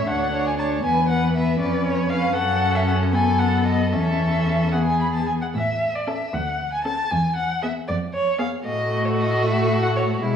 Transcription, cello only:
0.07 D2
0.84 E2
1.61 F2
2.36 F#2
3.92 E2
5.54 A2
6.33 D2
7.12 E2
7.89 F2
8.65 A2
10.23 B2

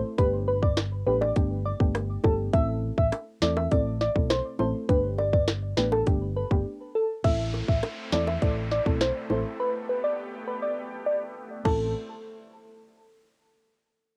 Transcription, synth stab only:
Already playing: A3 C4 E4 A4
0.18 A3 B3 D4 G4
1.06 A3 B3 D4 G4
1.36 A3 B3 D4 G4
1.80 A3 B3 D4 G4
2.24 A3 B3 D4 G4
2.53 A3 C4 E4 A4
3.42 A3 C4 E4 A4
3.71 A3 C4 E4 A4
4.15 A3 C4 E4 A4
4.59 A3 C4 E4 A4
4.89 A3 B3 D4 G4
5.77 A3 B3 D4 G4
6.06 A3 B3 D4 G4
6.51 A3 B3 D4 G4
7.24 A3 C4 E4 A4
8.12 A3 C4 E4 A4
8.42 A3 C4 E4 A4
8.86 A3 C4 E4 A4
9.30 A3 C4 E4 A4
11.65 A3 C4 E4 A4

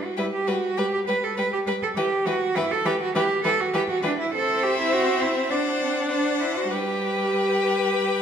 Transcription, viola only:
0.18 G3
0.48 G3
0.78 G3
1.08 G3
1.37 G3
1.67 G3
1.96 E3
2.26 E3
2.55 E3
2.85 E3
3.15 E3
3.45 E3
3.74 E3
4.03 E3
4.33 C4
5.50 D4
6.71 G3

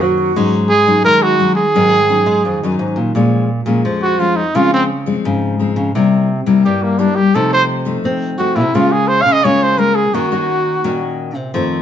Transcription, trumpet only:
0.69 G#4
1.05 A#4
1.23 F#4
1.55 G#4
4.02 F#4
4.20 F4
4.36 D#4
4.56 F4
4.74 C4
6.65 G4
6.83 A#3
6.99 D4
7.16 G4
7.35 A4
7.53 C5
8.38 F#4
8.56 E4
8.75 F4
8.92 G#4
9.08 C5
9.22 F5
9.33 D#5
9.44 C#5
9.63 C5
9.79 A#4
9.95 G#4
10.14 F#4

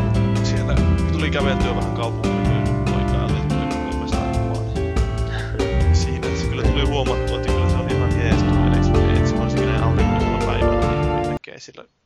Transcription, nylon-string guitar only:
Already playing: A2
0.15 G3 C4 E4
0.77 E3 G3 C4 E4
1.40 G3 D4 F4
1.61 A2
2.23 G3 D4 F4
2.45 A2
2.86 G3 D4 F4
3.28 D3 A3 C4 F4
3.50 A3 C4 F4
4.12 A2 A3 C4 F4
4.76 C#4 G4
4.96 A3
5.59 C#4 G4 A#4
5.80 E3
6.22 C#4 G4 A#4
6.63 A#3 D4 G4 C5
7.06 D4 G4 C5
7.47 F3 D4 G4 C5
7.89 A3 D4 G4
8.31 F3 A3 D4 G4
8.94 A3 D4 G4
9.15 C3
9.57 A3 D4 G4
9.99 G3 A#3 F4 A4
10.20 A#3 F4 A4
10.82 D3 A#3 F4 A4

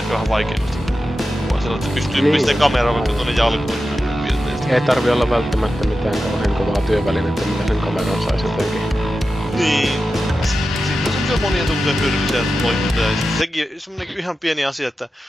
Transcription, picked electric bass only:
Already playing: A1
0.26 A1
0.57 E1
0.88 E1
1.19 F#1
1.50 G1
1.81 G1
2.13 G2
2.45 G1
2.74 C#2
3.06 D2
3.37 D2
3.69 D2
3.98 D2
4.30 D2
4.61 D3
4.92 D2
5.22 D2
5.53 E1
5.84 E1
6.16 E1
6.45 E1
6.75 E1
7.07 E2
7.38 B1
7.68 A1
8.01 A1
8.30 A1
8.62 A1
8.91 A1
9.22 A1
9.53 A2
9.84 A1
10.15 A1
10.44 G1
10.76 G1
11.06 G1
11.37 G1
11.67 G1
11.97 G1
12.29 G1
12.60 B1
12.90 A1
13.21 A1

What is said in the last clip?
ehkä vähän vaikeammasti kuvaa sillä, että pystyy niin pistämään kameraa vaikka tuonne jalkoihin suurin piirtein. Ei tarvi olla välttämättä mitään kauhean kovaa työvälinettä, millä sen kameran saisi jotenkin. Niin, siinä on semmoisia monia tuommoisia hyödyllisiä toimintoja. Ja sekin semmoinen ihan pieni asia, että